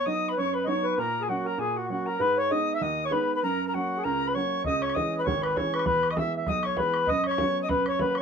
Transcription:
0.06 upright piano F#3 B3 D#4, accordion D#5, tin whistle D#6
0.29 accordion B4, tin whistle B5
0.38 upright piano F#2, accordion C#5, tin whistle C#6
0.54 accordion B4, tin whistle B5
0.65 upright piano F#3 B3 D#4, accordion C#5 D#5, tin whistle C#6
0.84 accordion B4
0.98 upright piano A#2, accordion A#4, tin whistle A#5
1.21 accordion G#4, tin whistle G#5
1.28 upright piano F#3 A#3 C#4, accordion F#4, tin whistle F#5
1.46 accordion A#4, tin whistle A#5
1.58 upright piano A#2, accordion G#4, tin whistle G#5
1.76 accordion F#4, tin whistle F#5
1.89 upright piano F#3 A#3 C#4, accordion F#4, tin whistle F#5
2.06 accordion A#4, tin whistle A#5
2.20 upright piano G#2, accordion B4, tin whistle B5
2.38 accordion C#5, tin whistle C#6
2.51 upright piano G#3 B3 D#4, accordion D#5, tin whistle D#6
2.74 accordion E5, tin whistle E6
2.81 upright piano D#2, accordion D#5, tin whistle D#6
3.05 accordion C#5, tin whistle C#6
3.11 upright piano G#3 B3 D#4, accordion B4, tin whistle B5
3.35 accordion B4, tin whistle B5
3.43 upright piano F#2, accordion A#4, tin whistle A#5
3.68 accordion A#4, tin whistle A#5
3.74 upright piano F#3 A#3 C#4, accordion F#4, tin whistle F#5
3.97 accordion G#4
4.04 upright piano C#2, accordion A#4, tin whistle A#5
4.27 accordion B4, tin whistle B5
4.34 upright piano F#3 A#3 C#4, accordion C#5, tin whistle C#6
4.64 upright piano C#2, accordion D#5, tin whistle D#6, bodhran
4.82 accordion C#5, tin whistle C#6, bodhran
4.89 bodhran
4.95 upright piano E3 G#3 C#4, accordion D#5, tin whistle D#6, bodhran
5.18 accordion B4, tin whistle B5
5.25 upright piano G#1, accordion C#5, tin whistle C#6, bodhran
5.42 accordion B4, tin whistle B5, bodhran
5.56 upright piano E3 G#3 C#4, accordion C#5, tin whistle C#6, bodhran
5.74 accordion B4, bodhran
5.79 bodhran
5.86 upright piano E2, accordion B4, tin whistle B5, bodhran
6.03 bodhran
6.10 accordion D#5, tin whistle D#6, bodhran
6.16 upright piano E3 G#3 B3, accordion E5, tin whistle E6, bodhran
6.37 accordion E5
6.47 upright piano B1, accordion D#5, tin whistle D#6, bodhran
6.63 accordion C#5, tin whistle C#6, bodhran
6.77 upright piano E3 G#3 B3, accordion B4, tin whistle B5, bodhran
6.94 bodhran
7.07 upright piano F#2, accordion D#5, tin whistle D#6, bodhran
7.24 accordion C#5, tin whistle C#6, bodhran
7.31 bodhran
7.38 upright piano F#3 B3 C#4, bodhran
7.62 accordion D#5, tin whistle D#6
7.69 upright piano F#2, accordion B4, tin whistle B5, bodhran
7.86 accordion C#5, tin whistle C#6, bodhran
7.99 upright piano F#3 A#3 C#4, accordion B4, tin whistle B5, bodhran
8.15 tin whistle C#6, bodhran

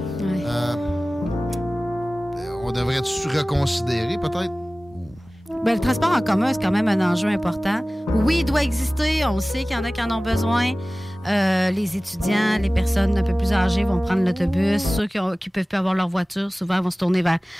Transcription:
Already playing: upright bass F2, grand piano D#3 G3 A3 C4 D4
0.14 trombone D4
0.50 upright bass G2
0.87 upright bass F2
1.22 grand piano F3 A3
1.26 upright bass A#1, grand piano A#3, trombone F4
1.30 grand piano C4 D4
2.44 trombone G4
2.79 upright bass D2
3.17 upright bass F2
3.55 upright bass F2, trombone F4
5.48 trombone E4
5.77 grand piano F#3 G#3
5.82 upright bass G#2, grand piano A#3 B3, trombone D#4
5.88 grand piano D#4
8.07 upright bass C#2, grand piano F3 G#3 B3 C#4 D#4
9.20 grand piano C#5
9.49 grand piano B4
9.77 grand piano G#4
10.05 grand piano F4
10.31 upright bass F#2, grand piano G#3 A#3 C#4 F#4
10.35 grand piano D#4
12.19 upright bass C#3, grand piano A#3 C#4 D#4 F4
12.24 trombone F#3
12.57 upright bass C#2
12.64 trombone A#3
14.08 upright bass F#2
14.36 trombone C4
14.47 upright bass F2, trombone C#4
14.84 upright bass A#1, grand piano E3 G#3 A#3 C#4 E4
14.91 trombone A#3

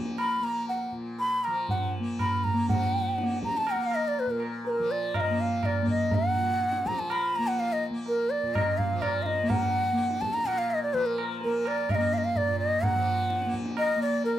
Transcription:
Already playing: tanpura A#2 F3 A#3
0.06 tabla te
0.18 bansuri B5, tabla na
0.40 tanpura A#3, bansuri A#5
0.68 bansuri F#5, tabla tin
0.91 tanpura A#2
1.19 bansuri B5, tabla tin
1.44 tanpura F3, bansuri A#5, tabla na
1.69 bansuri F#5, tabla tin, tabla ge
2.00 tanpura A#3
2.19 bansuri B5, tabla na, tabla ge
2.44 bansuri A#5, tabla ge
2.54 tanpura A#3
2.69 tanpura F3, bansuri F#5, tabla tin, tabla ge
3.18 tabla te
3.22 tanpura A#3
3.31 tabla te
3.43 bansuri A#5, tabla ke
3.55 bansuri A5, tabla te
3.67 bansuri F#5, tabla na
3.76 tanpura A#3
3.83 bansuri F5
3.91 bansuri D#5, tabla na
4.08 bansuri D5
4.15 tabla tin
4.20 bansuri B4
4.26 tanpura A#2
4.31 bansuri A#4
4.40 tabla na
4.65 bansuri B4, tabla tin
4.70 bansuri A#4
4.79 tanpura F3
4.91 bansuri D5
5.14 bansuri F5, tabla na, tabla ge
5.20 bansuri D#5
5.30 tanpura A#3
5.38 bansuri F5, tabla te
5.63 bansuri D5, tabla na, tabla ge
5.82 tanpura A#3
5.87 bansuri D#5, tabla ge
6.11 bansuri F#5, tabla tin, tabla ge
6.35 tanpura A#2
6.61 tabla te
6.73 tabla te
6.85 tanpura F3, bansuri A#5, tabla ke
6.97 bansuri A5, tabla te
7.10 bansuri B5, tabla na
7.36 tanpura A#3, bansuri A#5
7.47 bansuri F#5
7.58 bansuri F5, tabla tin
7.73 bansuri D#5
7.90 tanpura A#3
8.06 bansuri A#4, tabla tin
8.30 bansuri D5
8.43 tanpura A#2
8.54 bansuri D#5, tabla na, tabla ge
8.78 bansuri F5, tabla ge
8.92 tanpura F3
9.02 bansuri D5, tabla na, tabla ge
9.23 bansuri D#5 F5, tabla te
9.43 tanpura A#3
9.50 bansuri F#5, tabla tin, tabla ge
9.93 tanpura A#3
9.99 tabla te
10.11 tabla te
10.21 bansuri A5, tabla ke
10.34 bansuri A#5, tabla te
10.44 tanpura A#2, bansuri F#5, tabla na
10.58 bansuri F5
10.71 bansuri D#5
10.83 bansuri D5
10.94 tanpura F3, bansuri B4, tabla tin
11.06 bansuri A#4
11.18 tabla na
11.41 tanpura A#3, bansuri A#4, tabla tin
11.65 bansuri D5, tabla na
11.89 bansuri F5, tabla na, tabla ge
11.95 tanpura A#3, bansuri D#5
12.13 bansuri F5, tabla te
12.18 bansuri D#5
12.24 bansuri F5
12.35 bansuri D5, tabla tin, tabla ge
12.47 tanpura A#2
12.60 bansuri D#5
12.83 bansuri F#5, tabla tin, tabla ge
12.95 tanpura F3
13.30 tabla te
13.42 tanpura A#3, tabla te
13.54 tabla ke
13.66 tabla te
13.77 bansuri D#5, tabla na
13.96 tanpura A#3
14.02 bansuri D5
14.24 bansuri A#4, tabla tin

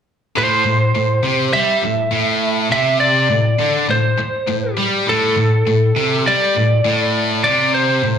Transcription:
0.36 distorted electric guitar A2, lead electric guitar C5
0.66 distorted electric guitar A2
0.95 distorted electric guitar A2
1.24 distorted electric guitar C3
1.53 distorted electric guitar G3, lead electric guitar E5
1.82 distorted electric guitar A2
2.11 distorted electric guitar A2
2.71 distorted electric guitar C3, lead electric guitar E5
3.00 lead electric guitar D5
3.30 distorted electric guitar A2
3.59 distorted electric guitar D3
3.89 distorted electric guitar A2, lead electric guitar C5
4.18 muted distorted electric guitar stroke, muted overdriven electric guitar stroke
4.48 distorted electric guitar A2
4.77 distorted electric guitar G3
5.07 distorted electric guitar A2, lead electric guitar A4
5.37 distorted electric guitar A2
5.67 distorted electric guitar A2
5.97 distorted electric guitar C3
6.26 distorted electric guitar G3, lead electric guitar D5
6.55 distorted electric guitar A2
6.85 distorted electric guitar A2
7.44 distorted electric guitar C3, lead electric guitar D5
7.74 lead electric guitar C5
8.04 distorted electric guitar A2

